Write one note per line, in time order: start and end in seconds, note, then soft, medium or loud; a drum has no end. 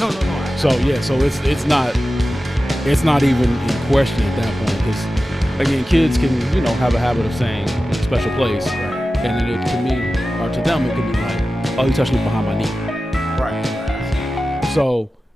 0.00 8.13 F#3 medium
0.00 8.12 A3 medium
0.00 8.12 A4 medium
0.00 8.13 C#5 medium
0.10 snare medium
0.21 0.80 F#1 loud
0.21 0.83 F#2 loud
0.21 kick medium
0.21 ride medium
0.46 ride medium
0.70 snare medium
0.70 ride medium
0.83 1.18 A1 medium
0.83 1.20 A2 medium
0.83 kick medium
0.95 ride medium
1.20 1.32 F#1 medium
1.20 1.32 F#2 medium
1.20 kick medium
1.20 ride medium
1.33 1.45 F#1 medium
1.33 1.44 F#2 medium
1.45 1.57 F#1 medium
1.45 1.56 F#2 loud
1.45 kick medium
1.45 ride medium
1.57 1.81 F#1 medium
1.57 1.78 F#2 medium
1.70 snare loud
1.70 ride loud
1.94 2.30 B1 medium
1.94 2.32 B2 loud
1.94 kick loud
1.94 ride medium
2.20 kick loud
2.20 ride medium
2.31 2.43 F#1 medium
2.31 2.45 F#2 medium
2.44 2.56 F#1 medium
2.44 2.58 F#2 medium
2.44 ride medium
2.57 2.92 C2 medium
2.57 2.95 C3 loud
2.57 kick medium
2.69 snare loud
2.69 ride medium
2.94 3.41 E1 medium
2.94 3.44 E2 loud
2.94 kick loud
2.94 ride medium
3.20 ride medium
3.44 3.67 F#1 medium
3.44 3.68 F#2 loud
3.44 kick medium
3.44 ride medium
3.68 3.92 E1 medium
3.68 3.93 E2 loud
3.68 snare loud
3.68 ride medium
3.93 4.17 A1 medium
3.93 4.18 A2 loud
3.93 kick loud
3.93 ride medium
4.18 4.77 F#1 medium
4.18 4.80 F#2 loud
4.18 kick medium
4.18 ride medium
4.43 ride medium
4.67 snare loud
4.67 ride medium
4.80 5.15 A1 medium
4.80 5.17 A2 medium
4.80 kick medium
4.93 ride medium
5.16 5.29 F#1 medium
5.16 5.28 F#2 medium
5.16 kick medium
5.16 ride medium
5.29 5.41 F#1 medium
5.29 5.40 F#2 medium
5.41 5.54 F#1 medium
5.41 5.52 F#2 loud
5.41 kick loud
5.41 ride medium
5.54 5.78 F#1 medium
5.54 5.74 F#2 medium
5.65 snare loud
5.65 ride medium
5.91 6.26 B1 medium
5.91 6.29 B2 loud
5.91 kick loud
5.91 ride medium
6.15 kick medium
6.15 ride medium
6.28 6.40 F#1 medium
6.28 6.38 F#2 medium
6.40 6.53 F#1 medium
6.40 6.53 F#2 medium
6.40 ride medium
6.53 6.88 C2 medium
6.53 6.90 C3 loud
6.53 kick medium
6.66 snare loud
6.66 ride medium
6.90 7.37 E1 medium
6.90 7.40 E2 medium
6.90 kick medium
6.90 ride medium
7.16 high tom medium
7.40 7.64 F#1 medium
7.40 7.65 F#2 medium
7.40 mid tom medium
7.66 7.89 E1 medium
7.66 7.91 E2 medium
7.66 snare medium
7.78 mid tom medium
7.90 8.13 A1 medium
7.90 8.14 A2 loud
7.90 snare medium
8.03 kick medium
8.13 8.60 F#1 medium
8.13 10.12 F#3 medium
8.13 8.64 F#3 medium
8.13 10.12 A3 soft
8.13 8.64 A3 medium
8.13 10.12 C#4 soft
8.13 8.66 C#4 medium
8.13 8.65 F#4 medium
8.13 10.11 A4 medium
8.13 kick medium
8.13 open hi-hat soft
8.18 8.41 D#5 medium
8.41 8.66 C#5 medium
8.64 8.87 F#1 medium
8.64 9.13 F#3 medium
8.64 8.90 A3 medium
8.64 8.90 C#4 medium
8.64 8.88 F#4 medium
8.64 8.89 D#5 medium
8.64 snare medium
8.64 open hi-hat soft
8.89 9.15 A3 medium
8.89 9.16 C#4 medium
8.89 9.16 F#4 medium
8.89 9.16 E5 medium
9.15 9.37 C#2 medium
9.15 9.64 F#3 medium
9.15 9.64 A3 medium
9.15 9.66 C#4 medium
9.15 9.65 F#4 medium
9.15 9.93 F#5 medium
9.15 kick medium
9.15 open hi-hat soft
9.40 kick medium
9.52 9.74 F#2 medium
9.65 10.13 F#3 medium
9.65 9.90 A3 medium
9.65 9.91 C#4 medium
9.65 9.88 F#4 medium
9.65 snare medium
9.65 open hi-hat soft
9.90 10.14 A3 medium
9.90 10.15 C#4 medium
9.90 10.13 F#4 medium
9.90 10.16 E5 medium
9.90 kick medium
10.03 10.14 F#1 medium
10.13 10.58 A#1 medium
10.13 10.63 A#2 medium
10.13 12.11 F3 medium
10.13 10.64 F3 medium
10.13 12.11 A#3 medium
10.13 10.64 A#3 medium
10.13 14.83 C#4 medium
10.13 10.65 C#4 medium
10.13 10.65 F4 medium
10.13 12.11 A#4 medium
10.13 10.86 D#5 medium
10.13 kick medium
10.13 open hi-hat soft
10.64 11.09 A#1 medium
10.64 11.14 A#2 medium
10.64 11.13 F3 medium
10.64 10.90 A#3 medium
10.64 10.90 C#4 medium
10.64 10.88 F4 medium
10.64 snare medium
10.64 open hi-hat soft
10.90 11.14 A#3 soft
10.90 11.14 C#4 medium
10.90 11.14 F4 medium
10.90 11.13 C#5 medium
11.14 11.69 A#1 medium
11.14 11.63 F3 medium
11.14 11.64 A#3 medium
11.14 11.65 C#4 medium
11.14 11.65 F4 medium
11.14 11.85 F5 medium
11.14 kick medium
11.14 open hi-hat soft
11.28 snare soft
11.39 kick medium
11.64 12.12 F3 medium
11.64 11.90 A#3 medium
11.64 11.90 C#4 medium
11.64 11.89 F4 medium
11.64 snare medium
11.64 open hi-hat soft
11.77 12.10 A#1 medium
11.89 12.13 A#3 soft
11.89 12.14 C#4 medium
11.89 12.13 F4 medium
11.89 kick medium
12.12 12.57 A1 medium
12.12 12.61 A2 medium
12.12 12.62 E3 medium
12.12 14.10 A3 medium
12.12 12.63 A3 medium
12.12 12.64 C#4 medium
12.12 14.09 E4 medium
12.12 12.64 E4 medium
12.12 14.10 C#5 medium
12.12 kick medium
12.12 open hi-hat soft
12.63 12.85 A1 medium
12.63 13.13 A2 medium
12.63 13.13 E3 medium
12.63 12.88 A3 medium
12.63 12.89 C#4 medium
12.63 12.87 E4 medium
12.63 snare medium
12.63 open hi-hat soft
12.88 13.13 A3 soft
12.88 13.15 C#4 medium
12.88 13.15 E4 medium
12.88 13.14 D#5 medium
13.13 13.35 E2 medium
13.13 13.61 E3 medium
13.13 13.62 A3 medium
13.13 13.63 C#4 medium
13.13 13.64 E4 medium
13.13 13.89 E5 medium
13.13 kick medium
13.13 open hi-hat soft
13.38 kick medium
13.51 13.72 A2 medium
13.62 14.11 E3 medium
13.62 13.89 A3 medium
13.62 13.89 C#4 medium
13.62 13.87 E4 medium
13.62 snare medium
13.62 open hi-hat soft
13.88 14.12 A3 soft
13.88 14.14 C#4 medium
13.88 14.11 E4 medium
13.88 14.35 F5 medium
13.88 kick medium
14.00 14.11 B1 medium
14.10 14.56 C#2 medium
14.10 14.60 C#3 medium
14.10 14.61 F3 medium
14.10 14.83 G#3 medium
14.10 14.61 G#3 medium
14.10 14.83 F4 medium
14.10 14.83 C#5 medium
14.10 kick loud
14.10 open hi-hat soft
14.14 14.62 C#4 medium
14.14 14.62 F4 medium
14.37 14.62 F#5 medium
14.62 14.83 C#2 medium
14.62 14.83 C#3 medium
14.62 14.83 F3 medium
14.62 14.83 G#3 medium
14.62 14.83 C#4 medium
14.62 14.83 F4 medium
14.62 14.83 G#5 medium
14.62 snare medium
14.62 open hi-hat soft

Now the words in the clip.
no, no, no. I, So yeah, so it's it's not it's not even in question at that point because again, kids can you know have a habit of saying special place, right, and then it to me or to them it could be like, oh, you touched me behind my knee. right, right. I see what you're saying. So